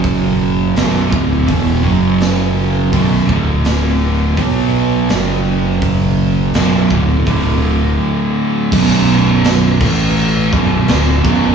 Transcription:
<<
  \new Staff \with { instrumentName = "Distorted electric guitar" } { \clef bass \time 4/4 \key b \minor \tempo 4 = 83 <fis, cis fis>4 <b,, fis, b,>8 <d, a, d>8 <e, b, e>8 <fis, cis fis>4. | <b,, fis, b,>8 <d, a, d>4. <b, fis b>4 <fis, cis fis>4~ | <fis, cis fis>4 <b,, fis, b,>8 <d, a, d>8 <d, a, d>2 | <b,, fis, b,>4. <a, e a>4 <b,, fis, b,>8 <d, a, d>8 <b,, fis, b,>8 | }
  \new Staff \with { instrumentName = "Fingered electric bass" } { \clef bass \time 4/4 \key b \minor fis,,4 b,,,8 d,,8 e,,8 fis,,4. | b,,,8 d,,4. b,,4 fis,,4~ | fis,,4 b,,,8 d,,8 d,,4 r4 | b,,,4. a,,4 b,,,8 d,,8 b,,,8 | }
  \new DrumStaff \with { instrumentName = "Drums" } \drummode { \time 4/4 <hho bd>4 <hho sn>8 bd8 <hho bd>4 <hho sn>4 | <hho bd>8 bd8 <hho sn>4 <hho bd>4 <hho sn>4 | <hho bd>4 <hho sn>8 bd8 <hho bd>4 r4 | <cymc bd>8 cymc8 <cymc sn>8 <cymc bd>8 cymc8 <cymc bd>8 <cymc sn>8 <cymc bd>8 | }
>>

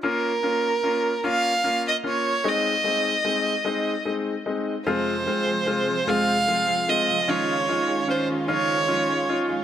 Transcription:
<<
  \new Staff \with { instrumentName = "Violin" } { \time 6/8 \key f \minor \tempo 4. = 50 bes'4. f''8. ees''16 des''8 | ees''2 r4 | c''4. f''4 ees''8 | des''4 c''8 des''4 r8 | }
  \new Staff \with { instrumentName = "Grand piano" } { \time 6/8 \key f \minor <bes des' f'>8 <bes des' f'>8 <bes des' f'>8 <bes des' f'>8 <bes des' f'>8 <bes des' f'>8 | <aes c' ees'>8 <aes c' ees'>8 <aes c' ees'>8 <aes c' ees'>8 <aes c' ees'>8 <aes c' ees'>8 | <aes c' f'>8 <aes c' f'>8 <aes c' f'>8 <aes c' f'>8 <aes c' f'>8 <aes c' f'>8 | <des' ees' f'>8 <des' ees' f'>8 <des' ees' f'>8 <des' ees' f'>8 <des' ees' f'>8 <des' ees' f'>8 | }
  \new Staff \with { instrumentName = "Steel-string acoustic guitar" } { \clef bass \time 6/8 \key f \minor r2. | r2. | <f, c f aes c' aes'>8 <f aes c' aes'>16 <f aes c' aes'>8 <f aes c' aes'>16 <f, c f aes c' aes'>8 <f aes c' aes'>16 <f aes c' aes'>8 <f aes c' aes'>16 | <des f aes ees' aes'>8 <f aes ees' aes'>16 <aes ees' aes'>8 <aes ees' aes'>16 <des f aes ees' aes'>8 <f aes ees' aes'>16 <aes ees' aes'>8 <aes ees' aes'>16 | }
  \new Staff \with { instrumentName = "String section" } { \clef bass \time 6/8 \key f \minor << { r2. | r2. | f'2.~ | f'2. | } \\ { r2. | r2. | <c aes>2. | <ees des'>2. | } >> }
>>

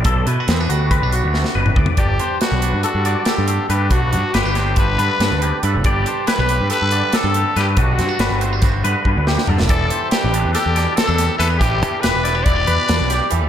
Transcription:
<<
  \new Staff \with { instrumentName = "Clean electric guitar" } { \time 9/8 \key g \major \tempo 4. = 93 a'8 b'4 fis'8 b'8 fis'4 b'8 d''8 | d''8 c''8 b'4 a'8 d''8 a'4 b'8 | fis'4 b'8 c''4 b'4 g'8 a'8 | d''8 c''8 b'4 a'8 d''8 a'4 b'8 |
fis'4 b'8 c''4 b'4 g'8 a'8 | d''8 c''8 b'4 a'8 d''8 a'4 b'8 | g'4 b'8 d''4 b'4 g'8 a'8 | }
  \new Staff \with { instrumentName = "Trumpet" } { \time 9/8 \key g \major r1 r8 | g'4 fis'4 fis'4 g'4 g'8 | fis'4 g'4 b'2 r8 | g'4 b'4 b'4 a'4 g'8 |
fis'2 r2 r8 | a'4 g'4 g'4 a'4 a'8 | g'4 b'4 d''2 r8 | }
  \new Staff \with { instrumentName = "Clean electric guitar" } { \time 9/8 \key g \major << { r8 e'16 fis'16 c'16 d'16 fis'8 c'16 d'16 fis'2 | d'8 d'8 d'8 d'8 d'8 d'8 d'8 d'8 d'8 | d'8 d'8 c'16 d'16 d'8 d'8 d'8 d'8 d'8 b'8 | d'8 d'8 e'16 g'16 g'8 g'8 g'8 d'8 g'8 d'8 |
d'8 c'16 d'16 d'8 c'16 d'16 fis'8 b'2 | g'8 g'8 d'8 d'8 d'8 d'8 c'16 d'16 g'8 e'16 g'16 | d'8 d'8 g'8 e'16 g'16 e'16 g'16 b'8 d'8 g'8 g'8 | } \\ { b,4. g4. c8 b,8 a,8 | g,4 g4. d4. g,8 | g,4 g4. d4. g,8 | g,4 g4. d4. g,8 |
g,4 g4. d8 b,8 c8 d8 | e4 g4. b,4. e8 | e4 g4. b,4. e8 | } >> }
  \new Staff \with { instrumentName = "Picked electric bass" } { \clef bass \time 9/8 \key g \major b,,8 b,16 r16 e,8 d,8. b,,8 d,8 r16 fis,,8 d,16 r16 | g,,8 r8. b,,8 g,16 r16 g,8 r8 g,8 r16 g,8 | b,,8 g,16 r16 g,,16 g,,8. g,,8 g,16 r16 g,16 d,8 r16 g,16 fis,,16 | g,,8 r8. b,,8 g,16 r16 g,8 r8 g,8 r16 g,8 |
b,,8 g,16 r16 g,,16 g,,8. g,,8 g,16 r16 g,16 d,8 r16 g,16 fis,,16 | e,,8 r8. a,,8 e,16 r16 e,8 r8 e,8 r16 e,8 | a,,8 e,16 r16 e,,16 e,,8. e,,8 e,16 r16 e,16 b,,8 r16 e,16 d,16 | }
  \new DrumStaff \with { instrumentName = "Drums" } \drummode { \time 9/8 <hh bd>8 hh8 <hh sn>8 hh8 <hh bd>8 hh8 sn16 sn8 toml16 bd16 tomfh16 | <hh bd>8 hh8 <hh sn>8 hh8 hh8 hh8 <hh sn>8 hh8 hh8 | <hh bd>8 hh8 <hh sn>8 <hh sn>8 <hh bd>8 hh8 <hh sn>8 hh8 hh8 | <hh bd>8 hh8 <hh sn>8 hh8 hh8 hh8 <hh sn>8 hh8 <hh sn>8 |
<hh bd>8 <hh sn>8 <hh sn>8 hh8 <hh bd sn>8 hh8 bd8 sn16 sn16 tomfh16 sn16 | <hh bd>8 hh8 <hh sn>8 hh8 <hh sn>8 <hh sn>8 <hh sn>8 <hh sn>8 <hh sn>8 | <hh bd>8 hh8 <hh sn>8 <hh sn>8 <hh bd>8 hh8 <hh sn>8 <hh sn>8 hh8 | }
>>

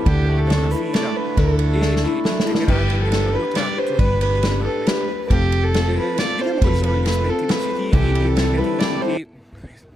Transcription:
<<
  \new Staff \with { instrumentName = "Fiddle" } { \time 3/4 \key g \mixolydian \tempo 4 = 137 g'8. a'8. b'8 d''8 b'8 | a'2 r4 | g'8. a'8. b'8 d''8 c''8 | b'8 b'4 a'8 b'8. r16 |
g'8. a'8. b'8 d''8 c''8 | b'8 b'8 b'8 a'8 b'8. r16 | g'8. a'8. b'8 d''8 c''8 | }
  \new Staff \with { instrumentName = "Steel-string acoustic guitar" } { \time 3/4 \key g \mixolydian <d a d' e' a'>4 <a d' e' a'>8 <d' e' a'>8 <a d' e' a'>4 | <d a d' e' a'>4 <a d' e' a'>8 <d' e' a'>8 <a d' e' a'>8 <d' e' a'>8 | <g d' g' b'>4 <g d' g' b'>8 <d' g' b'>8 <g d' g' b'>8 <d' g' b'>8 | <g d' g' b'>4 <g d' g' b'>8 <d' g' b'>8 <g d' g' b'>8 <d' g' b'>8 |
<f a c' f' a'>4 <a c' f' a'>8 <c' f' a'>8 <a c' f' a'>8 <c' f' a'>8 | <f a c' f' a'>4 <a c' f' a'>8 <c' f' a'>8 <a c' f' a'>4 | <c e g c' e' a'>4 <g c' e' a'>8 <g c' e' a'>8 <g c' e' a'>8 <g c' e' a'>8 | }
  \new Staff \with { instrumentName = "Clean electric guitar" } { \time 3/4 \key g \mixolydian d8 a8 a'8 e'8 a8 d8 | d8 a8 a'8 e'8 a8 d8 | r2. | r2. |
r2. | r2. | c8 g8 a'8 e'8 g8 e8 | }
  \new Staff \with { instrumentName = "Fingered electric bass" } { \clef bass \time 3/4 \key g \mixolydian d,2 r4 | d,2 r4 | g,,2 r4 | g,,2 r4 |
f,,2 r4 | f,,2 r4 | c,2 r4 | }
  \new DrumStaff \with { instrumentName = "Drums" } \drummode { \time 3/4 <bd cymr>4 <cymr sn>4 <cymr sn>4 | <bd cymr>8 cymr8 \tuplet 3/2 { sn8 sn8 r8 sn8 sn8 sn8 } | <cymc bd>8 cymr8 <cymr sn>4 <cymr sn>4 | <bd cymr>8 cymr8 <cymr sn>4 <cymr sn>4 |
<bd cymr>8 cymr8 <cymr sn>4 <cymr sn>4 | <bd cymr>8 cymr8 <cymr sn>4 <cymr sn>4 | <bd cymr>8 cymr8 <cymr sn>4 <cymr sn>4 | }
>>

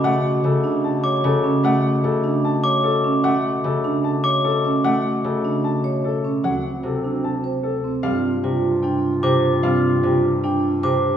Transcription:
<<
  \new Staff \with { instrumentName = "Glockenspiel" } { \time 4/4 \key d \lydian \tempo 4 = 150 r2 r8 d'''8 r4 | r2 r8 d'''8 r4 | r2 r8 d'''8 r4 | r1 |
r1 | \key c \mixolydian r2. d'''8 r8 | r2. d'''8 r8 | }
  \new Staff \with { instrumentName = "Grand piano" } { \time 4/4 \key d \lydian fis''8 r8 a'8 r8 a''8 r8 a'8 r8 | fis''8 r8 a'8 r8 a''8 r8 a'8 r8 | fis''8 r8 a'8 r8 a''8 r8 a'8 r8 | fis''8 r8 a'8 r8 a''8 r8 a'8 r8 |
fis''8 r8 a'8 r8 a''8 r8 a'8 r8 | \key c \mixolydian f''8 r8 g'8 r8 g''8 r8 g'8 r8 | f''8 r8 g'8 r8 g''8 r8 g'8 r8 | }
  \new Staff \with { instrumentName = "Clarinet" } { \time 4/4 \key d \lydian r1 | r1 | r1 | r1 |
c'2.~ c'8 r8 | \key c \mixolydian f'1~ | f'2.~ f'8 r8 | }
  \new Staff \with { instrumentName = "Vibraphone" } { \time 4/4 \key d \lydian r8 fis'8 r8 d'8 r8 cis''8 r8 cis'8 | r4. d'8 r8 cis''8 r8 cis'8 | r4. d'8 r8 cis''8 r8 cis'8 | r4. d'8 r8 cis''8 r8 cis'8 |
r4. d'8 r8 c''8 r8 c'8 | \key c \mixolydian c'8 r8 f'8 r8 d'8 r8 c''8 r8 | c'8 r8 f'8 r8 d'8 r8 c''8 r8 | }
  \new Staff \with { instrumentName = "Harp" } { \clef bass \time 4/4 \key d \lydian <cis a>4 cis2 cis4 | a4 cis2. | a4 cis2. | a4 cis2. |
fis4 c2. | \key c \mixolydian g4 c2 c4 | g4 c2 c4 | }
  \new Staff \with { instrumentName = "Bass clarinet" } { \clef bass \time 4/4 \key d \lydian b,1~ | b,1~ | b,1~ | b,1 |
d,1 | \key c \mixolydian g,1~ | g,1 | }
>>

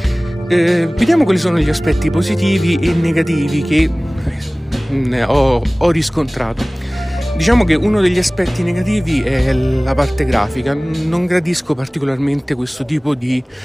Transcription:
<<
  \new Staff \with { instrumentName = "Tonewheel organ" } { \time 12/8 \key d \minor \tempo 4. = 64 << { d''2~ d''8 f''8 d''8 c''8 g'8 bes'4 r8 | r1 r4 f''8 <cis'' d''>8~ | <cis'' d''>2~ <cis'' d''>8 f''8 d''8 c''8 g'8 a'4 r8 | } \\ { <g f' a'>1. | <f c' e'>8 r1 r4. | <f c' e'>8 r1 r4. | } >> }
  \new Staff \with { instrumentName = "Upright bass" } { \clef bass \time 12/8 \key d \minor bes,4. a,4. g,4. f,4. | d,4. a,,4. f,,4. c,4. | a,,4. bes,,4. c,4. d,4. | }
  \new DrumStaff \with { instrumentName = "Drums" } \drummode { \time 12/8 <hh bd>4 hh8 <hh sn>4 <hh bd>8 <hh bd>4 hh8 <hh sn>4 hh8 | <hh bd>4 hh8 <hh sn>4 <hh bd>8 <hh bd>4 hh8 <hh sn>4 hh8 | <hh bd>4 hh8 <hh sn>4 hh8 <hh bd>4 hh8 <hh sn>4 hh8 | }
>>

